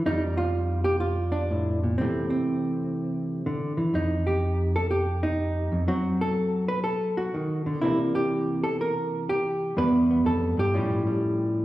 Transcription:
0, 0, Header, 1, 2, 480
1, 0, Start_track
1, 0, Tempo, 485437
1, 52, Time_signature, 4, 2, 24, 8
1, 11517, End_track
2, 0, Start_track
2, 0, Title_t, "Hollow-body jazz guitar"
2, 0, Program_c, 0, 26
2, 56, Note_on_c, 0, 41, 66
2, 61, Note_on_c, 0, 63, 100
2, 65, Note_on_c, 0, 53, 46
2, 73, Note_on_c, 0, 55, 52
2, 219, Note_off_c, 0, 63, 0
2, 370, Note_on_c, 0, 65, 88
2, 831, Note_off_c, 0, 65, 0
2, 835, Note_on_c, 0, 67, 95
2, 987, Note_off_c, 0, 67, 0
2, 991, Note_on_c, 0, 65, 81
2, 1304, Note_on_c, 0, 62, 80
2, 1490, Note_on_c, 0, 45, 51
2, 1801, Note_off_c, 0, 65, 0
2, 1810, Note_off_c, 0, 45, 0
2, 1814, Note_on_c, 0, 46, 52
2, 1954, Note_off_c, 0, 62, 0
2, 1956, Note_off_c, 0, 41, 0
2, 1958, Note_on_c, 0, 60, 81
2, 1961, Note_off_c, 0, 53, 0
2, 1974, Note_off_c, 0, 46, 0
2, 1979, Note_on_c, 0, 48, 64
2, 1985, Note_on_c, 0, 52, 47
2, 1987, Note_off_c, 0, 55, 0
2, 1991, Note_on_c, 0, 57, 47
2, 2265, Note_off_c, 0, 60, 0
2, 2277, Note_on_c, 0, 60, 66
2, 3417, Note_off_c, 0, 52, 0
2, 3424, Note_on_c, 0, 50, 55
2, 3727, Note_off_c, 0, 50, 0
2, 3731, Note_on_c, 0, 52, 54
2, 3876, Note_off_c, 0, 48, 0
2, 3885, Note_off_c, 0, 60, 0
2, 3891, Note_on_c, 0, 41, 72
2, 3892, Note_off_c, 0, 52, 0
2, 3906, Note_on_c, 0, 63, 81
2, 3936, Note_off_c, 0, 57, 0
2, 4219, Note_on_c, 0, 67, 74
2, 4695, Note_off_c, 0, 67, 0
2, 4698, Note_off_c, 0, 63, 0
2, 4704, Note_on_c, 0, 69, 90
2, 4848, Note_off_c, 0, 69, 0
2, 4852, Note_on_c, 0, 67, 84
2, 5172, Note_on_c, 0, 63, 78
2, 5642, Note_off_c, 0, 41, 0
2, 5650, Note_off_c, 0, 67, 0
2, 5654, Note_on_c, 0, 41, 54
2, 5811, Note_off_c, 0, 63, 0
2, 5811, Note_on_c, 0, 54, 66
2, 5813, Note_off_c, 0, 41, 0
2, 5815, Note_on_c, 0, 66, 89
2, 5821, Note_on_c, 0, 60, 49
2, 6144, Note_on_c, 0, 69, 84
2, 6605, Note_off_c, 0, 69, 0
2, 6609, Note_on_c, 0, 71, 94
2, 6610, Note_off_c, 0, 66, 0
2, 6756, Note_off_c, 0, 71, 0
2, 6760, Note_on_c, 0, 69, 89
2, 7094, Note_on_c, 0, 66, 85
2, 7251, Note_off_c, 0, 54, 0
2, 7259, Note_on_c, 0, 51, 54
2, 7564, Note_off_c, 0, 69, 0
2, 7572, Note_off_c, 0, 51, 0
2, 7576, Note_on_c, 0, 50, 54
2, 7716, Note_off_c, 0, 60, 0
2, 7728, Note_on_c, 0, 64, 82
2, 7732, Note_off_c, 0, 66, 0
2, 7734, Note_off_c, 0, 50, 0
2, 7742, Note_on_c, 0, 48, 68
2, 7748, Note_on_c, 0, 52, 48
2, 7758, Note_on_c, 0, 58, 46
2, 7764, Note_on_c, 0, 62, 46
2, 7886, Note_off_c, 0, 64, 0
2, 8059, Note_on_c, 0, 67, 87
2, 8534, Note_off_c, 0, 67, 0
2, 8539, Note_on_c, 0, 69, 95
2, 8695, Note_off_c, 0, 69, 0
2, 8710, Note_on_c, 0, 70, 85
2, 9180, Note_off_c, 0, 70, 0
2, 9190, Note_on_c, 0, 67, 88
2, 9637, Note_off_c, 0, 48, 0
2, 9640, Note_off_c, 0, 52, 0
2, 9645, Note_off_c, 0, 58, 0
2, 9647, Note_off_c, 0, 62, 0
2, 9658, Note_on_c, 0, 40, 71
2, 9660, Note_off_c, 0, 67, 0
2, 9663, Note_on_c, 0, 55, 50
2, 9669, Note_on_c, 0, 59, 45
2, 9672, Note_on_c, 0, 71, 91
2, 9676, Note_on_c, 0, 62, 44
2, 9979, Note_off_c, 0, 59, 0
2, 9992, Note_on_c, 0, 59, 42
2, 10131, Note_off_c, 0, 40, 0
2, 10135, Note_on_c, 0, 41, 56
2, 10140, Note_off_c, 0, 71, 0
2, 10147, Note_on_c, 0, 69, 92
2, 10448, Note_off_c, 0, 41, 0
2, 10452, Note_on_c, 0, 43, 61
2, 10458, Note_off_c, 0, 69, 0
2, 10475, Note_on_c, 0, 67, 81
2, 10597, Note_off_c, 0, 55, 0
2, 10603, Note_off_c, 0, 59, 0
2, 10605, Note_off_c, 0, 62, 0
2, 10612, Note_off_c, 0, 43, 0
2, 10618, Note_on_c, 0, 45, 69
2, 10621, Note_on_c, 0, 53, 52
2, 10632, Note_on_c, 0, 55, 48
2, 10637, Note_on_c, 0, 61, 50
2, 10930, Note_off_c, 0, 55, 0
2, 10942, Note_on_c, 0, 55, 45
2, 11517, Note_off_c, 0, 45, 0
2, 11517, Note_off_c, 0, 53, 0
2, 11517, Note_off_c, 0, 55, 0
2, 11517, Note_off_c, 0, 61, 0
2, 11517, Note_off_c, 0, 67, 0
2, 11517, End_track
0, 0, End_of_file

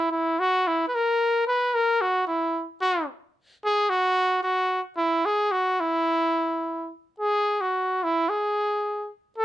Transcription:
0, 0, Header, 1, 2, 480
1, 0, Start_track
1, 0, Key_signature, 4, "major"
1, 0, Tempo, 539084
1, 587, Time_signature, 4, 2, 24, 8
1, 4903, Tempo, 548948
1, 8346, End_track
2, 0, Start_track
2, 0, Title_t, "Trumpet"
2, 0, Program_c, 0, 56
2, 0, Note_on_c, 0, 64, 78
2, 94, Note_off_c, 0, 64, 0
2, 102, Note_on_c, 0, 64, 80
2, 353, Note_on_c, 0, 66, 93
2, 367, Note_off_c, 0, 64, 0
2, 601, Note_on_c, 0, 64, 80
2, 615, Note_off_c, 0, 66, 0
2, 778, Note_off_c, 0, 64, 0
2, 786, Note_on_c, 0, 71, 72
2, 846, Note_on_c, 0, 70, 95
2, 859, Note_off_c, 0, 71, 0
2, 1310, Note_off_c, 0, 70, 0
2, 1315, Note_on_c, 0, 71, 89
2, 1554, Note_on_c, 0, 70, 91
2, 1568, Note_off_c, 0, 71, 0
2, 1793, Note_on_c, 0, 66, 89
2, 1806, Note_off_c, 0, 70, 0
2, 2019, Note_off_c, 0, 66, 0
2, 2025, Note_on_c, 0, 64, 72
2, 2357, Note_off_c, 0, 64, 0
2, 2502, Note_on_c, 0, 66, 84
2, 2728, Note_off_c, 0, 66, 0
2, 3251, Note_on_c, 0, 68, 90
2, 3469, Note_on_c, 0, 66, 99
2, 3483, Note_off_c, 0, 68, 0
2, 3940, Note_off_c, 0, 66, 0
2, 3946, Note_on_c, 0, 66, 78
2, 4282, Note_off_c, 0, 66, 0
2, 4428, Note_on_c, 0, 64, 85
2, 4680, Note_on_c, 0, 68, 84
2, 4693, Note_off_c, 0, 64, 0
2, 4910, Note_on_c, 0, 66, 78
2, 4923, Note_off_c, 0, 68, 0
2, 5162, Note_on_c, 0, 64, 85
2, 5175, Note_off_c, 0, 66, 0
2, 6132, Note_off_c, 0, 64, 0
2, 6377, Note_on_c, 0, 68, 86
2, 6743, Note_on_c, 0, 66, 70
2, 6756, Note_off_c, 0, 68, 0
2, 7115, Note_on_c, 0, 64, 81
2, 7128, Note_off_c, 0, 66, 0
2, 7340, Note_on_c, 0, 68, 74
2, 7353, Note_off_c, 0, 64, 0
2, 8048, Note_off_c, 0, 68, 0
2, 8286, Note_on_c, 0, 69, 96
2, 8346, Note_off_c, 0, 69, 0
2, 8346, End_track
0, 0, End_of_file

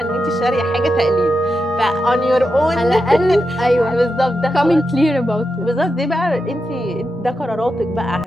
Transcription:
0, 0, Header, 1, 3, 480
1, 0, Start_track
1, 0, Tempo, 913242
1, 762, Tempo, 974026
1, 1237, Time_signature, 4, 2, 24, 8
1, 1722, Tempo, 941915
1, 2682, Tempo, 1034483
1, 3162, Tempo, 900901
1, 4187, End_track
2, 0, Start_track
2, 0, Title_t, "Oboe"
2, 0, Program_c, 0, 68
2, 45, Note_on_c, 0, 75, 64
2, 282, Note_on_c, 0, 73, 55
2, 290, Note_off_c, 0, 75, 0
2, 521, Note_off_c, 0, 73, 0
2, 531, Note_on_c, 0, 75, 67
2, 1228, Note_off_c, 0, 75, 0
2, 1250, Note_on_c, 0, 77, 61
2, 2909, Note_off_c, 0, 77, 0
2, 4127, Note_on_c, 0, 75, 53
2, 4187, Note_off_c, 0, 75, 0
2, 4187, End_track
3, 0, Start_track
3, 0, Title_t, "Harp"
3, 0, Program_c, 1, 46
3, 0, Note_on_c, 1, 42, 59
3, 0, Note_on_c, 1, 51, 45
3, 0, Note_on_c, 1, 58, 48
3, 0, Note_on_c, 1, 73, 68
3, 0, Note_on_c, 1, 82, 71
3, 0, Note_on_c, 1, 85, 87
3, 46, Note_on_c, 1, 84, 71
3, 54, Note_on_c, 1, 72, 52
3, 56, Note_on_c, 1, 54, 46
3, 275, Note_off_c, 1, 82, 0
3, 282, Note_on_c, 1, 82, 78
3, 283, Note_off_c, 1, 42, 0
3, 285, Note_on_c, 1, 78, 58
3, 287, Note_on_c, 1, 70, 64
3, 290, Note_on_c, 1, 42, 48
3, 452, Note_off_c, 1, 84, 0
3, 528, Note_off_c, 1, 51, 0
3, 534, Note_on_c, 1, 51, 42
3, 541, Note_off_c, 1, 85, 0
3, 754, Note_on_c, 1, 80, 63
3, 759, Note_off_c, 1, 58, 0
3, 763, Note_on_c, 1, 68, 46
3, 765, Note_on_c, 1, 58, 39
3, 987, Note_off_c, 1, 54, 0
3, 993, Note_on_c, 1, 54, 37
3, 1228, Note_on_c, 1, 81, 54
3, 1235, Note_on_c, 1, 77, 43
3, 1236, Note_on_c, 1, 69, 46
3, 1238, Note_on_c, 1, 41, 43
3, 1255, Note_off_c, 1, 54, 0
3, 1256, Note_off_c, 1, 82, 0
3, 1257, Note_off_c, 1, 68, 0
3, 1258, Note_off_c, 1, 58, 0
3, 1258, Note_off_c, 1, 73, 0
3, 1258, Note_off_c, 1, 78, 0
3, 1259, Note_off_c, 1, 70, 0
3, 1260, Note_off_c, 1, 42, 0
3, 1263, Note_off_c, 1, 51, 0
3, 1485, Note_on_c, 1, 48, 34
3, 1574, Note_off_c, 1, 80, 0
3, 1725, Note_on_c, 1, 60, 36
3, 1976, Note_on_c, 1, 53, 33
3, 2030, Note_off_c, 1, 72, 0
3, 2207, Note_off_c, 1, 48, 0
3, 2213, Note_on_c, 1, 48, 35
3, 2442, Note_off_c, 1, 53, 0
3, 2448, Note_on_c, 1, 53, 34
3, 2683, Note_off_c, 1, 60, 0
3, 2688, Note_on_c, 1, 60, 34
3, 2930, Note_off_c, 1, 53, 0
3, 2936, Note_on_c, 1, 53, 36
3, 3153, Note_off_c, 1, 81, 0
3, 3159, Note_off_c, 1, 69, 0
3, 3159, Note_off_c, 1, 77, 0
3, 3162, Note_off_c, 1, 41, 0
3, 3164, Note_on_c, 1, 87, 76
3, 3169, Note_on_c, 1, 82, 61
3, 3173, Note_on_c, 1, 34, 42
3, 3173, Note_on_c, 1, 75, 56
3, 3187, Note_off_c, 1, 60, 0
3, 3190, Note_off_c, 1, 48, 0
3, 3424, Note_on_c, 1, 49, 36
3, 3658, Note_on_c, 1, 58, 38
3, 3870, Note_on_c, 1, 85, 59
3, 3876, Note_on_c, 1, 73, 43
3, 3879, Note_on_c, 1, 41, 35
3, 4117, Note_on_c, 1, 84, 73
3, 4118, Note_off_c, 1, 49, 0
3, 4121, Note_on_c, 1, 72, 57
3, 4125, Note_on_c, 1, 49, 39
3, 4187, Note_off_c, 1, 34, 0
3, 4187, Note_off_c, 1, 41, 0
3, 4187, Note_off_c, 1, 49, 0
3, 4187, Note_off_c, 1, 53, 0
3, 4187, Note_off_c, 1, 58, 0
3, 4187, Note_off_c, 1, 72, 0
3, 4187, Note_off_c, 1, 73, 0
3, 4187, Note_off_c, 1, 75, 0
3, 4187, Note_off_c, 1, 82, 0
3, 4187, Note_off_c, 1, 84, 0
3, 4187, Note_off_c, 1, 85, 0
3, 4187, Note_off_c, 1, 87, 0
3, 4187, End_track
0, 0, End_of_file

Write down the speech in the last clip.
إن انت شارية حاجة تقليد. ف on your own على الأقل أيوه. بالظبط ده coming clean about it. بالظبط دي بقى انت انت ده قراراتك بقى.